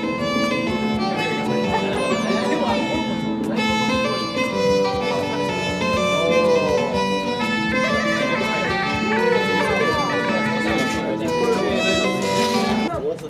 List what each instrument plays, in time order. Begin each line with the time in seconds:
0.03 upright piano A3 C4 E4, fiddle C5
0.19 upright piano E2, fiddle D5
0.35 upright piano A3 C4 E4
0.51 upright piano A3 C4 E4, fiddle C5
0.67 upright piano D2, fiddle A4
0.82 upright piano A3 D4 F#4
0.98 upright piano A3 D4 F#4, fiddle G4
1.15 upright piano A1, fiddle A4
1.31 upright piano A3 D4 F#4
1.46 upright piano A3 D4 F#4, fiddle B4
1.63 upright piano G2, fiddle A4
1.79 upright piano B3 D4 G4
1.94 upright piano B3 D4 G4, fiddle C5
2.11 upright piano D2, fiddle D5
2.27 upright piano B3 D4 G4, fiddle D5
2.43 upright piano B3 D4 G4, fiddle B4
2.60 upright piano A2, fiddle A4
2.76 upright piano A3 C4 E4
2.92 upright piano A3 C4 E4
3.08 upright piano E2
3.24 upright piano A3 C4 E4
3.40 upright piano A3 C4 E4
3.56 upright piano A2, fiddle A4
3.73 upright piano E3
3.88 upright piano C4, fiddle C5
4.04 upright piano A3, fiddle D5
4.20 upright piano E3
4.36 upright piano C4, fiddle C5
4.52 upright piano G2, fiddle B4
4.69 upright piano D3
4.85 upright piano D4, fiddle G4
5.00 upright piano B3, fiddle A4
5.11 fiddle B4
5.17 upright piano D3
5.23 fiddle A4
5.33 upright piano D4, fiddle B4
5.49 upright piano F#2, fiddle A4
5.65 upright piano D3
5.81 upright piano A3, fiddle C5
5.96 upright piano F#3, fiddle D5
6.12 upright piano D3
6.28 upright piano A3, fiddle C5
6.44 upright piano G2, fiddle B4
6.55 fiddle C5
6.60 upright piano D3
6.67 fiddle B4
6.77 upright piano B3, fiddle A4
6.93 upright piano G3, fiddle B4
7.09 upright piano D3
7.24 upright piano B3, fiddle B4
7.40 upright piano A2, bagpipes A4, fiddle A4
7.57 upright piano E3
7.72 upright piano C4, bagpipes C5, fiddle C5
7.84 bagpipes D5, fiddle E5
7.89 upright piano A3, fiddle D5
8.00 bagpipes D5 E5
8.05 upright piano E3, fiddle D5
8.12 bagpipes E5
8.16 bagpipes B4 C5
8.20 upright piano C4, fiddle C5
8.36 upright piano D2, bagpipes A4, fiddle A4
8.53 upright piano A2
8.65 bagpipes F#4 G4
8.69 upright piano F#3, fiddle G4
8.83 upright piano D3, bagpipes A4, fiddle A4
9.01 upright piano A2
9.12 bagpipes D5
9.17 upright piano F#3, bagpipes B4, fiddle B4
9.32 upright piano G2, bagpipes A4, fiddle A4
9.48 upright piano D3
9.60 fiddle D5, bagpipes D5
9.64 upright piano D4, bagpipes C5, fiddle C5
9.80 upright piano B3, bagpipes D5, fiddle D5
9.96 upright piano D3, fiddle D5
10.10 upright piano D4, bagpipes B4 E5, fiddle B4
10.25 upright piano A2, fiddle A4, bagpipes D5
10.29 bagpipes A4
10.44 upright piano E3, bagpipes B4, fiddle B4
10.49 bagpipes A4, fiddle A4
10.60 upright piano E4
10.67 fiddle G4 A4, bagpipes A4 B4
10.77 upright piano C4
10.93 upright piano E3
11.08 upright piano E4
11.24 upright piano E2, fiddle B4
11.40 upright piano G3 E4 F#4
11.55 upright piano G3 E4 F#4, fiddle D5
11.71 upright piano B1, fiddle E5
11.88 upright piano G3 E4 F#4
12.04 upright piano G3 E4 F#4, fiddle C5
12.21 upright piano G2, fiddle B4
12.36 upright piano G3 A3 B3
12.53 upright piano G3 A3 B3, fiddle G4
12.69 upright piano D2, fiddle A4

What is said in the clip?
気をつけてくださいなるほどねでもあのホルモンの内分の脂肪はいいみたいな吸収されにくいんでおおそんなにそうね。はい。それでこのこれで大丈夫です今も